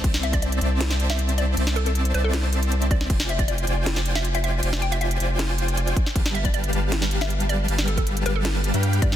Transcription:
<<
  \new Staff \with { instrumentName = "Supersaw synth" } { \time 4/4 \key c \major \tempo 4 = 157 <c' c'' d'' e'' a''>4. <c' c'' d'' e'' a''>2~ <c' c'' d'' e'' a''>8 | <c' c'' d'' e'' a''>4. <c' c'' d'' e'' a''>2~ <c' c'' d'' e'' a''>8 | <f' c'' d'' g'' aes''>4. <f' c'' d'' g'' aes''>2~ <f' c'' d'' g'' aes''>8 | <f' c'' d'' g'' aes''>4. <f' c'' d'' g'' aes''>2 r8 |
<g g' b' f'' a''>4. <g g' b' f'' a''>2~ <g g' b' f'' a''>8 | <g g' b' f'' a''>4. <g g' b' f'' a''>4~ <g g' b' f'' a''>16 <g g' b' f'' g''>8. <g g' b' f'' b''>8 | }
  \new Staff \with { instrumentName = "Synth pluck" } { \time 4/4 \key c \major r8 e''16 d''16 d''16 r4. e''8 r16 d''16 r16 | r8 a'16 a'16 r8 c''16 a'16 r4. d''8 | r8 e''16 d''16 d''16 r4. e''8 e''16 e''16 r16 | r8 g''16 e''16 e''16 r2 r8. |
r8 e''16 d''16 d''16 r4. e''8 r16 d''16 r16 | r8 a'16 a'16 r8 b'16 a'16 r4. d''8 | }
  \new Staff \with { instrumentName = "Sub bass" } { \clef bass \time 4/4 \key c \major c,4. c,2~ c,8 | c,4. c,2~ c,8 | f,,4. f,,2~ f,,8 | f,,4. f,,2 r8 |
g,,4. g,,2~ g,,8 | g,,4. g,,4~ g,,16 g,8. g,8 | }
  \new DrumStaff \with { instrumentName = "Drums" } \drummode { \time 4/4 <cymc hh bd>16 sn16 hh16 <hh bd>16 hh16 hh16 hh8 <cymc hh sn>16 sn16 hh16 <hh sn>16 hh16 hh16 hh8 | <cymc hh>16 sn16 hh16 hh16 hh16 hh16 hh8 <cymc hh sn>8 hh16 hh16 hh16 hh16 <hh bd>16 sn16 | <cymc hh bd>16 sn16 hh16 <hh bd>16 hh16 hh16 hh8 <cymc hh sn>16 sn16 hh16 <hh sn>16 hh16 hh16 hh8 | <cymc hh>16 sn16 hh16 hh16 hh16 hh16 hh8 <cymc hh sn>8 hh16 hh16 hh16 hh16 <hh bd>16 sn16 |
<cymc hh bd>16 sn16 hh16 <hh bd>16 hh16 hh16 hh8 <cymc hh sn>16 sn16 hh16 <hh sn>16 hh16 hh16 hh8 | <cymc hh>16 sn16 hh16 <hh bd>16 hh16 hh16 hh8 <cymc hh sn>8 hh16 hh16 hh16 hh16 <hh bd>16 sn16 | }
>>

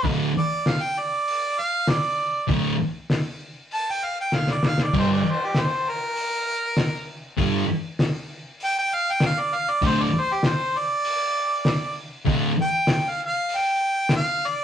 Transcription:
<<
  \new Staff \with { instrumentName = "Harmonica" } { \time 4/4 \key d \minor \tempo 4 = 98 r8 d''8 f''16 g''16 d''4 f''8 d''4 | r2 a''16 g''16 f''16 g''16 f''16 d''16 f''16 d''16 | c''16 d''16 c''16 g'16 c''8 bes'2 r8 | r2 g''16 g''16 f''16 g''16 f''16 d''16 f''16 d''16 |
c''16 d''16 c''16 g'16 c''8 d''2 r8 | r8 g''8 g''16 f''16 f''8 g''4 f''8 d''8 | }
  \new Staff \with { instrumentName = "Distorted electric guitar" } { \clef bass \time 4/4 \key d \minor <d, a, d>8 r2. r8 | <d, a, d>8 r2. r8 | <g, d g>8 r2. r8 | <g, d g>8 r2. r8 |
<d, a, d>8 r2. r8 | <d, a, d>8 r2. r8 | }
  \new DrumStaff \with { instrumentName = "Drums" } \drummode { \time 4/4 <hho bd>4 <hho sn>4 hho4 <hho sn>4 | <hho bd>4 <hho sn>4 hho4 sn16 sn16 sn16 sn16 | <cymc bd>4 <hho sn>4 hho4 <hho sn>4 | <hho bd>4 <hho sn>4 hho4 <hho sn>4 |
<hho bd>4 <hho sn>4 hho4 <hho sn>4 | <hho bd>4 <hho sn>4 hho4 <hho sn>4 | }
>>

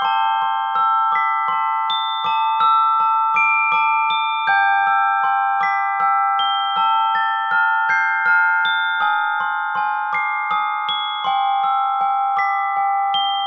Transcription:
\new Staff \with { instrumentName = "Glockenspiel" } { \time 6/8 \key c \major \tempo 4. = 54 << { c'''4 e'''8 d'''8 c'''4 | d'''8 e'''4 d'''8 d'''4 | g'''4 c'''8 d'''8 e'''4 | e'''4 f'''8 g'''8 f'''4 |
ees'''4 c'''8 d'''8 ees'''4 | c'''4. d'''4. | } \\ { a''8 c'''8 a''8 b'''8 a''8 a''''8 | a''8 d'''8 a''8 d''''8 a''8 a''''8 | g''8 e'''8 g''8 b'''8 g''8 g''''8 | a''8 a'''8 a''8 c''''8 a''8 a''''8 |
aes''8 c'''8 aes''8 c''''8 aes''8 aes''''8 | g''8 e'''8 g''8 b'''8 g''8 g''''8 | } >> }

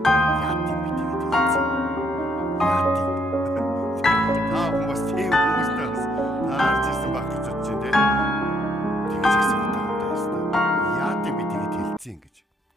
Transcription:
<<
  \new Staff \with { instrumentName = "Grand piano" } { \time 9/8 \key des \lydian \tempo 4. = 46 <g'' c''' ees''' g'''>4. <f'' bes'' des''' f'''>4. <ees'' aes'' c''' ees'''>4. | <b'' e''' aes''' b'''>4. <a'' ees''' fis''' a'''>4. <g'' c''' e''' g'''>4. | <aes'' des''' f''' aes'''>4. <g'' c''' ees''' g'''>4. <f'' bes'' des''' f'''>4. | }
  \new Staff \with { instrumentName = "Grand piano" } { \time 9/8 \key des \lydian ees,16 ees'16 f16 ees'16 c'16 g'16 c'16 des'16 c'16 g'16 ees'16 f16 ges,16 des'16 ges16 des'16 bes16 aes'16 | a,,16 cis'16 e16 cis'16 a16 fis'16 a16 b16 a16 fis'16 cis'16 e16 c,16 d'16 e16 d'16 a16 g'16 | des,16 ees'16 f16 ees'16 aes16 bes'16 aes16 bes16 aes16 bes'16 ees'16 f16 ees'16 f16 aes16 f16 ees'16 aes16 | }
>>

